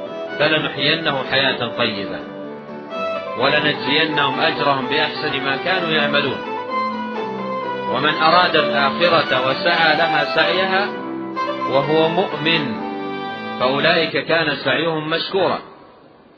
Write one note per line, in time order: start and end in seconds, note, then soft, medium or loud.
0.05 0.13 E1 medium
0.05 0.13 E2 medium
0.05 0.27 E2 soft
0.05 0.27 E3 medium
0.05 0.28 B3 medium
0.05 0.28 G4 medium
0.05 0.29 E5 medium
0.29 0.37 E1 medium
0.29 0.37 E2 medium
0.29 0.51 E2 soft
0.29 0.53 G3 medium
0.29 0.64 B3 soft
0.29 0.53 E4 soft
0.29 0.53 B4 medium
0.29 0.64 B4 soft
0.29 0.52 F#5 medium
0.52 0.61 E1 medium
0.52 0.60 E2 medium
0.52 0.74 E2 soft
0.52 0.76 E3 medium
0.52 0.76 B3 soft
0.52 0.77 G4 medium
0.52 0.76 G5 medium
0.76 0.84 E1 medium
0.76 0.84 E2 medium
0.76 0.98 E2 soft
0.76 1.01 G3 soft
0.76 0.94 B3 soft
0.76 1.00 E4 soft
0.76 0.94 B4 soft
0.76 1.01 B4 soft
0.76 0.92 D5 medium
0.90 1.02 E5 medium
1.00 1.08 C2 medium
1.00 1.09 C2 medium
1.00 1.22 C2 medium
1.00 1.23 A3 medium
1.00 1.22 C4 soft
1.00 1.23 G4 medium
1.00 1.23 F#5 medium
1.23 1.31 C2 medium
1.23 1.32 C2 medium
1.23 1.46 C2 soft
1.23 1.48 G3 soft
1.23 1.48 A3 soft
1.23 1.42 C4 soft
1.23 1.42 A4 soft
1.23 1.31 E5 medium
1.27 1.50 A4 soft
1.46 1.56 D2 medium
1.46 1.70 D2 soft
1.46 1.70 D3 medium
1.46 1.69 B3 medium
1.46 2.41 D5 medium
1.51 1.72 D5 medium
1.71 1.79 D2 medium
1.71 1.80 D2 medium
1.71 1.94 D2 soft
1.71 1.96 G3 soft
1.71 2.07 B3 soft
1.71 1.95 D4 soft
1.71 2.07 B4 soft
1.71 1.97 B4 soft
1.95 2.04 D2 medium
1.95 2.18 D2 soft
1.95 2.20 D3 soft
1.95 2.19 B3 soft
1.95 2.21 D5 soft
2.19 2.27 D2 soft
2.19 2.27 D2 medium
2.19 2.41 D2 soft
2.19 2.43 G3 medium
2.19 2.37 B3 soft
2.19 2.42 D4 soft
2.19 2.37 B4 soft
2.19 2.44 B4 soft
2.43 2.51 D2 medium
2.43 2.65 D2 soft
2.43 2.66 A3 soft
2.43 2.65 D4 soft
2.43 2.67 F#4 medium
2.67 2.75 D2 medium
2.67 2.76 D2 medium
2.67 2.89 D2 soft
2.67 2.92 F#3 soft
2.67 2.85 D4 soft
2.67 2.91 F#4 medium
2.67 2.85 A4 soft
2.67 2.92 A4 soft
2.89 3.33 G1 medium
2.89 3.33 G2 medium
2.89 3.30 G2 medium
2.89 3.00 B3 medium
2.89 4.28 D4 medium
2.89 4.28 G4 medium
2.89 3.13 E5 loud
2.89 3.16 E5 loud
2.89 3.14 E6 loud
3.15 3.23 B3 medium
3.15 3.28 D5 medium
3.15 3.27 D5 medium
3.15 3.27 D6 medium
3.26 3.38 C5 medium
3.26 3.39 C5 medium
3.30 3.40 C6 medium
3.38 3.80 G1 medium
3.38 3.80 G2 medium
3.38 3.77 G2 medium
3.38 3.46 B3 medium
3.38 3.62 B4 medium
3.38 3.47 B4 medium
3.38 3.63 B5 loud
3.62 3.71 B3 medium
3.62 3.73 G4 medium
3.62 3.76 G4 medium
3.62 3.75 G5 medium
3.74 3.86 A4 medium
3.74 3.88 A4 medium
3.74 3.87 A5 medium
3.86 4.28 G1 medium
3.86 4.27 G2 medium
3.86 4.24 G2 medium
3.86 3.94 B3 medium
3.86 4.09 B4 medium
3.86 4.10 B4 medium
3.86 4.10 B5 loud
4.10 4.18 B3 medium
4.10 4.33 A4 medium
4.10 4.32 A4 medium
4.10 4.33 A5 loud
4.31 4.75 B1 medium
4.31 4.75 B2 medium
4.31 4.72 B2 medium
4.31 4.41 B3 medium
4.31 5.69 D4 medium
4.31 5.70 G4 medium
4.31 4.41 G4 medium
4.31 4.57 G4 loud
4.31 4.57 G5 loud
4.56 4.65 B3 medium
4.56 4.79 B4 medium
4.56 4.80 B4 medium
4.56 4.81 B5 loud
4.80 5.22 B1 medium
4.80 5.22 B2 medium
4.80 5.19 B2 medium
4.80 4.89 B3 medium
4.80 5.15 A4 medium
4.80 5.17 A4 medium
4.80 5.15 A5 loud
5.04 5.12 B3 medium
5.16 5.21 G4 medium
5.16 5.28 G4 medium
5.16 5.28 G5 medium
5.27 5.69 B1 medium
5.27 5.69 B2 medium
5.27 5.66 B2 medium
5.27 5.36 B3 medium
5.27 5.36 F#4 medium
5.27 5.52 F#4 medium
5.27 5.50 F#5 loud
5.50 5.59 B3 medium
5.50 5.73 G4 medium
5.50 5.59 G4 medium
5.50 5.74 G5 loud
5.70 7.09 C4 medium
5.70 5.82 C4 medium
5.70 7.10 E4 medium
5.70 7.10 A4 medium
5.70 5.82 E5 loud
5.74 6.16 A1 medium
5.74 6.16 A2 medium
5.74 6.13 A2 medium
5.74 5.98 E5 loud
5.74 5.98 E6 loud
5.98 6.06 C4 medium
5.98 6.11 D5 medium
5.98 6.03 D5 medium
5.98 6.10 D6 loud
6.09 6.14 C5 medium
6.09 6.22 C5 medium
6.09 6.22 C6 medium
6.21 6.63 A1 medium
6.21 6.62 A2 medium
6.21 6.59 A2 medium
6.21 6.30 C4 medium
6.21 6.46 B4 loud
6.21 6.30 B4 medium
6.21 6.45 B5 loud
6.44 6.54 C4 medium
6.44 6.58 A4 medium
6.44 6.56 A4 medium
6.44 6.57 A5 loud
6.57 6.68 B4 medium
6.57 6.62 B5 medium
6.67 7.10 A1 medium
6.67 7.09 A2 medium
6.67 7.06 A2 medium
6.67 6.78 C4 medium
6.67 6.90 C5 loud
6.67 6.92 C5 medium
6.67 6.91 C6 loud
6.91 7.01 C4 medium
6.91 7.16 B4 medium
6.91 7.01 B4 medium
6.91 7.01 B5 loud
7.11 7.56 C2 medium
7.11 8.49 A3 medium
7.11 8.50 E4 medium
7.11 8.51 A4 medium
7.11 7.39 A4 loud
7.15 7.53 C2 medium
7.15 7.57 C2 medium
7.15 7.24 E4 medium
7.15 7.25 A4 loud
7.15 7.23 A5 loud
7.38 7.48 E4 medium
7.38 7.62 C5 loud
7.38 7.62 C5 medium
7.38 7.62 C6 loud
7.62 8.03 C2 medium
7.62 8.00 C2 medium
7.62 8.04 C2 medium
7.62 7.71 E4 medium
7.62 7.96 B4 loud
7.62 7.98 B4 medium
7.62 7.97 B5 loud
7.87 7.95 E4 medium
7.96 8.07 A4 medium
7.96 8.09 A4 medium
7.96 8.09 A5 medium
8.08 8.50 C2 medium
8.08 8.47 C2 medium
8.08 8.18 E4 medium
8.08 8.16 C5 loud
8.08 8.32 C5 medium
8.08 8.32 C6 loud
8.30 8.41 E4 medium
8.30 8.42 D5 loud
8.30 8.44 D5 loud
8.30 8.44 D6 loud
8.43 8.48 E5 medium
8.43 8.55 E5 medium
8.43 8.56 E6 loud
8.52 8.99 D2 medium
8.52 8.99 A3 medium
8.52 9.90 F#4 medium
8.52 9.91 A4 medium
8.52 8.80 D5 loud
8.52 8.78 D5 loud
8.56 8.99 D2 loud
8.56 8.99 D2 medium
8.56 9.00 F#4 medium
8.56 8.64 D6 loud
8.78 8.86 C5 medium
8.78 9.01 C5 medium
8.78 8.86 C6 loud
9.02 9.48 E1 medium
9.02 9.48 E2 medium
9.02 9.45 E2 medium
9.02 9.49 E4 medium
9.02 9.10 D5 loud
9.02 9.10 D5 medium
9.02 9.25 D6 loud
9.25 9.39 F#5 loud
9.25 9.37 F#5 loud
9.25 9.36 F#6 loud
9.37 9.49 E5 loud
9.37 9.50 E5 loud
9.37 9.48 E6 loud
9.48 9.95 F#1 medium
9.48 9.94 F#2 loud
9.48 9.92 F#2 medium
9.48 9.95 D4 medium
9.48 9.71 D5 loud
9.48 9.73 D5 loud
9.48 9.57 D6 loud
9.71 9.95 F#5 loud
9.71 9.94 F#5 loud
9.71 9.80 F#6 loud
9.92 10.42 E1 loud
9.92 10.42 E2 medium
9.92 10.38 E2 medium
9.92 11.31 E4 medium
9.92 10.42 E4 medium
9.92 10.18 G5 loud
9.92 10.20 G5 loud
9.92 10.02 G6 loud
10.18 10.42 E5 loud
10.18 10.42 E6 loud
10.41 10.88 D2 medium
10.41 10.85 D2 medium
10.41 10.89 D2 medium
10.41 10.89 F#4 medium
10.41 10.46 D5 loud
10.41 10.53 D5 loud
10.41 10.54 D6 loud
10.54 10.62 C5 medium
10.54 10.78 C6 loud
10.76 10.89 B4 medium
10.76 10.90 B5 loud
10.88 11.32 C2 medium
10.88 11.34 C2 medium
10.88 11.35 C2 medium
10.88 11.34 E4 medium
11.33 11.82 C2 loud
11.33 11.79 C2 medium
11.33 11.79 E4 medium
11.33 11.82 E4 medium
11.33 11.81 G4 medium
11.33 11.47 C5 loud
11.33 11.49 C5 loud
11.33 11.47 C6 loud
11.37 11.83 C2 loud
11.47 11.60 D5 loud
11.47 11.58 D5 loud
11.47 11.60 D6 loud
11.59 11.85 C5 loud
11.59 11.83 C5 loud
11.59 11.83 C6 loud
11.81 12.30 C#2 medium
11.81 12.27 C#2 medium
11.81 12.30 C#2 medium
11.81 12.28 E4 medium
11.81 12.30 E4 medium
11.81 12.29 G4 medium
11.81 12.07 A#4 loud
11.81 12.08 A#4 loud
11.81 12.07 A#5 loud
12.06 12.32 A4 medium
12.06 12.31 A4 loud
12.06 12.31 A5 loud
12.27 12.78 D2 medium
12.27 12.76 C4 medium
12.27 12.75 D4 medium
12.27 12.77 F#4 medium
12.27 12.54 B4 loud
12.27 12.53 B4 medium
12.27 12.54 B5 loud
12.31 12.76 D2 medium
12.31 12.79 D4 medium
12.54 12.62 A4 medium
12.54 12.79 A4 medium
12.54 12.62 A5 loud
12.75 13.24 B3 medium
12.75 13.25 D4 medium
12.75 14.10 G4 medium
12.75 13.73 G4 medium
12.79 13.27 G1 loud
12.79 13.26 G2 medium
12.79 13.24 G2 medium
12.79 14.04 B3 medium
12.79 14.00 G4 medium
12.79 13.97 G5 loud
13.27 13.75 A1 medium
13.27 13.75 A2 medium
13.27 13.72 A2 medium
13.75 14.10 F#1 medium
13.75 14.10 F#2 medium
13.75 14.10 E5 medium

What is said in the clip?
فلنحيينه حياة طيبة. ولنجزينهم أجرهم بأحسن ما كانوا يعملون. ومن أراد الآخرة وسعى لها سعيها وهو مؤمن فأولئك كان سعيهم مشكورا.